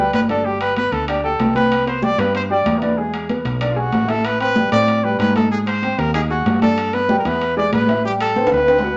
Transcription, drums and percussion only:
0.13 high conga medium
0.13 high timbale medium
0.13 low timbale medium
0.29 high conga medium
0.29 high timbale medium
0.46 high conga soft
0.61 high conga soft
0.61 high timbale medium
0.77 high conga medium
0.77 high timbale medium
0.93 high timbale medium
1.08 high conga soft
1.08 high timbale loud
1.24 high conga soft
1.40 high conga medium
1.40 high timbale medium
1.40 low timbale medium
1.55 high conga medium
1.55 high timbale medium
1.71 high conga soft
1.71 high timbale medium
1.87 high conga soft
1.87 high timbale medium
2.03 high conga medium
2.19 high timbale medium
2.34 high conga soft
2.34 high timbale medium
2.50 high conga soft
2.66 high conga medium
2.66 high timbale medium
2.66 low timbale medium
2.82 high conga medium
2.82 high timbale medium
2.97 high conga soft
3.14 high conga soft
3.14 high timbale medium
3.29 high conga medium
3.29 high timbale medium
3.46 high timbale medium
3.61 high conga soft
3.61 high timbale loud
3.77 high conga soft
3.92 high conga medium
3.92 high timbale medium
3.92 low timbale medium
4.08 high conga medium
4.08 high timbale medium
4.24 high conga soft
4.24 high timbale loud
4.40 high conga soft
4.40 high timbale medium
4.56 high conga medium
4.72 high timbale medium
4.87 high conga soft
4.87 high timbale medium
5.04 high conga soft
5.20 high conga medium
5.20 high timbale medium
5.36 high conga medium
5.36 high timbale medium
5.51 high conga soft
5.67 high conga soft
5.67 high timbale medium
5.83 high conga medium
5.83 high timbale medium
5.99 high timbale medium
6.14 high conga soft
6.14 high timbale loud
6.31 high conga soft
6.46 high conga medium
6.46 high timbale medium
6.46 low timbale medium
6.62 high conga medium
6.62 high timbale medium
6.78 high conga soft
6.78 high timbale loud
6.93 high conga soft
6.93 high timbale medium
7.09 high conga medium
7.25 high timbale medium
7.41 high conga soft
7.41 high timbale medium
7.57 high conga soft
7.72 high conga medium
7.72 high timbale medium
7.72 low timbale medium
7.88 high conga medium
7.88 high timbale medium
8.05 high conga soft
8.21 high conga soft
8.21 high timbale loud
8.36 high conga medium
8.36 high timbale medium
8.47 high timbale medium
8.57 high timbale medium
8.68 high conga soft
8.68 high timbale medium
8.79 low timbale medium
8.84 high conga soft

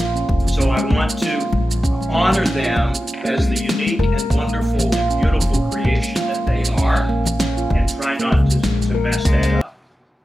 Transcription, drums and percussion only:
0.16 shaker soft
0.29 kick loud
0.29 muted conga medium
0.47 low conga medium
0.47 shaker medium
0.61 shaker soft
0.77 muted conga medium
0.77 high conga soft
0.77 shaker soft
0.91 kick loud
1.09 shaker medium
1.22 snare loud
1.22 shaker medium
1.40 shaker soft
1.53 muted conga medium
1.53 high conga medium
1.71 shaker medium
1.83 kick loud
1.83 shaker medium
2.01 high conga medium
2.01 shaker soft
2.15 high conga medium
2.32 muted conga medium
2.32 low conga medium
2.32 shaker medium
2.46 snare loud
2.46 shaker medium
2.64 shaker soft
2.76 kick loud
2.76 muted conga medium
2.95 shaker medium
3.08 shaker medium
3.26 shaker soft
3.38 kick loud
3.38 high conga soft
3.56 shaker medium
3.69 snare loud
3.69 shaker medium
3.87 high conga medium
3.87 shaker soft
4.18 muted conga soft
4.18 shaker medium
4.30 kick loud
4.30 shaker soft
4.47 high conga medium
4.47 shaker soft
4.79 muted conga soft
4.79 low conga medium
4.79 shaker medium
4.92 snare medium
4.92 shaker medium
5.10 shaker soft
5.23 kick loud
5.23 muted conga medium
5.41 low conga medium
5.41 shaker medium
5.54 shaker medium
5.72 muted conga medium
5.72 high conga soft
5.72 shaker soft
5.85 kick loud
6.03 shaker medium
6.16 snare loud
6.16 shaker medium
6.34 shaker soft
6.47 muted conga medium
6.47 high conga medium
6.65 shaker medium
6.78 kick loud
6.78 shaker medium
6.95 high conga medium
6.95 shaker soft
7.09 high conga medium
7.25 muted conga soft
7.25 low conga medium
7.25 shaker medium
7.40 snare medium
7.40 shaker medium
7.58 shaker soft
7.70 kick loud
7.70 muted conga medium
7.88 shaker medium
8.02 shaker medium
8.19 shaker soft
8.32 kick loud
8.50 shaker medium
8.64 snare loud
8.64 shaker medium
8.82 high conga medium
8.82 shaker soft
9.12 muted conga soft
9.12 high conga medium
9.12 shaker medium
9.25 kick loud
9.25 open hi-hat medium
9.25 shaker soft
9.43 open hi-hat soft
9.43 high conga medium
9.43 shaker soft

